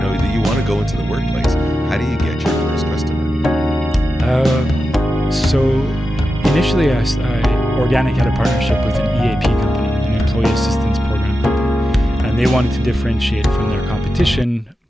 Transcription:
0.00 0.90 G#1 medium
0.00 4.91 C#3 medium
0.00 1.41 G#3 medium
0.00 1.46 A#3 medium
0.00 4.91 A#3 medium
0.00 1.44 C#4 medium
0.00 1.44 F#4 medium
0.00 1.45 A#4 medium
0.00 1.44 F5 medium
0.19 floor tom medium
0.45 snare loud
0.93 1.41 A#1 medium
1.43 2.15 D#2 medium
1.43 2.91 A#2 medium
1.43 9.40 F#3 medium
1.43 2.39 C#4 medium
1.43 9.40 D#4 medium
1.43 2.40 D#4 medium
1.43 2.40 F#4 medium
1.43 2.40 A#4 medium
1.43 kick loud
1.43 floor tom loud
2.20 3.91 D#2 medium
2.20 floor tom medium
2.45 3.40 C#4 medium
2.45 3.40 D#4 medium
2.45 3.40 F#4 medium
2.45 3.40 G#4 medium
2.45 snare loud
3.44 4.95 C#4 medium
3.44 4.93 D#4 medium
3.44 4.93 F#4 medium
3.44 4.95 C#5 medium
3.44 floor tom medium
3.94 4.91 D#2 medium
3.94 kick medium
4.20 floor tom medium
4.45 snare loud
4.70 floor tom medium
4.94 5.41 G#1 loud
4.94 6.40 G#2 medium
4.94 9.41 C3 medium
4.94 6.41 D#3 medium
4.94 9.41 G#3 medium
4.94 6.37 C4 medium
4.94 6.37 D#4 medium
4.94 6.37 F#4 medium
4.94 6.37 G#4 medium
4.94 kick loud
5.44 6.40 G#1 loud
5.44 floor tom loud
6.19 floor tom medium
6.44 7.90 G#1 medium
6.44 7.39 C4 medium
6.44 7.40 D#4 medium
6.44 7.40 F#4 medium
6.44 7.40 G#4 medium
6.44 snare loud
7.43 9.34 C3 medium
7.43 9.34 D#4 medium
7.43 9.34 F#4 medium
7.43 9.34 G#4 medium
7.43 kick medium
7.43 floor tom medium
7.94 8.90 C2 medium
7.94 8.18 A#5 medium
8.20 8.43 G#5 medium
8.20 floor tom medium
8.45 8.92 C5 medium
8.45 8.68 F5 medium
8.45 snare loud
8.69 8.93 D#5 medium
8.69 floor tom medium
8.94 9.41 G#1 medium
8.94 9.41 C#5 medium
8.94 9.18 D#5 medium
9.19 9.67 F#5 medium
9.43 10.16 C#2 medium
9.43 10.91 G#2 medium
9.43 14.43 C#3 medium
9.43 14.43 G#3 medium
9.43 10.39 A#3 medium
9.43 14.43 A#3 medium
9.43 10.40 C#4 medium
9.43 13.40 F4 medium
9.43 10.40 F4 medium
9.43 10.40 G#4 medium
9.43 kick loud
9.43 floor tom loud
10.19 11.90 C#2 medium
10.19 floor tom medium
10.44 11.39 A#3 medium
10.44 11.39 C#4 medium
10.44 11.39 F4 medium
10.44 11.40 A#4 medium
10.44 snare loud
11.44 13.34 A#3 medium
11.44 13.35 C#4 medium
11.44 13.35 F4 medium
11.44 13.35 G#4 medium
11.44 floor tom medium
11.94 12.91 C#2 medium
11.94 kick medium
12.20 floor tom soft
12.45 snare loud
12.94 13.41 C#2 medium
13.44 14.41 F#1 medium
13.44 14.43 C#3 medium
13.44 14.40 A#3 medium
13.44 14.40 C#4 medium
13.44 14.43 F#4 medium
13.44 14.40 F#4 medium
13.44 14.40 G#4 medium
13.44 kick loud
13.44 floor tom loud
14.20 floor tom medium

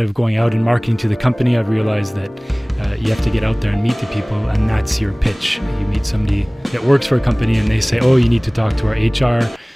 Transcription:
0.38 1.76 G2 medium
0.38 1.09 A#3 medium
0.43 1.11 D4 medium
0.43 1.12 F4 medium
0.48 1.13 A4 medium
1.13 1.32 F4 medium
1.13 1.31 D5 medium
1.32 1.46 E4 medium
1.32 1.46 C5 medium
1.46 1.65 D4 medium
1.46 1.65 A#4 medium
1.66 1.78 A#3 soft
1.66 1.82 G4 medium
1.78 2.83 C3 medium
1.78 2.84 A#3 medium
1.78 2.84 D4 medium
1.78 2.85 F4 medium
1.83 2.85 G4 medium
2.50 kick medium
2.70 kick medium
2.84 kick medium
3.05 snare medium
3.13 4.51 A#3 medium
3.13 3.51 D4 medium
3.19 3.77 G1 loud
3.19 3.53 F4 medium
3.19 3.55 A4 medium
3.19 kick loud
3.73 3.87 A4 medium
3.73 3.87 F5 medium
3.89 4.08 G4 medium
3.89 4.08 E5 medium
3.89 cross-stick medium
3.89 snare loud
4.09 4.22 F4 medium
4.09 4.22 D5 medium
4.20 4.40 E4 medium
4.20 4.40 C5 medium
4.43 4.55 A#1 medium
4.43 4.55 D4 medium
4.43 4.75 A#4 medium
4.55 4.85 C2 loud
4.55 5.54 A#3 medium
4.55 5.57 D4 medium
4.55 4.65 E4 medium
4.55 kick medium
4.59 5.61 G4 medium
4.64 5.60 F4 medium
4.91 kick medium
5.25 cross-stick loud
5.25 snare loud
5.56 7.27 A#3 medium
5.56 6.61 D4 medium
5.61 6.48 G1 loud
5.61 6.62 F4 medium
5.65 6.64 A4 medium
5.95 kick loud
6.29 kick loud
6.65 cross-stick medium
6.65 snare loud
6.82 6.97 D4 medium
6.82 6.97 A#4 medium
6.99 7.18 E4 medium
6.99 7.18 C5 medium
7.17 7.31 G1 loud
7.17 7.32 F4 medium
7.17 7.50 D5 medium
7.27 8.65 C4 medium
7.27 8.66 D4 medium
7.31 7.61 A#1 loud
7.31 8.68 F4 medium
7.31 kick medium
7.36 7.42 G4 medium
7.43 8.73 A4 medium
7.53 snare soft
7.67 kick medium
8.01 cross-stick loud
8.01 snare loud
8.23 kick loud
8.65 9.56 A#3 medium
8.65 9.03 D4 medium
8.71 9.29 G1 loud
8.71 9.05 F4 medium
8.71 9.06 A4 medium
8.71 kick loud
9.25 9.39 A4 medium
9.25 9.39 F5 medium
9.41 9.56 G4 medium
9.41 9.56 E5 medium
9.41 cross-stick medium
9.41 snare loud

